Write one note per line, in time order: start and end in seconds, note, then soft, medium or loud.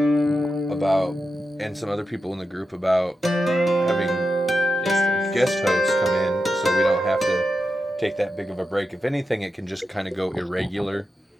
0.00 1.98 D3 medium
0.00 1.47 D5 medium
3.23 5.64 F3 medium
3.23 3.62 D5 medium
3.46 5.06 C4 soft
3.62 4.92 F5 medium
3.67 5.26 F4 soft
3.88 5.45 G4 soft
4.08 5.65 C5 soft
4.48 4.89 G5 medium
4.86 7.18 G3 medium
4.86 6.45 G5 medium
5.47 7.21 D5 medium
5.67 6.65 C5 medium
5.88 6.05 A#4 medium
6.06 6.45 A#4 medium
6.45 8.58 A#4 medium
6.65 8.63 C5 loud
7.21 9.06 D5 medium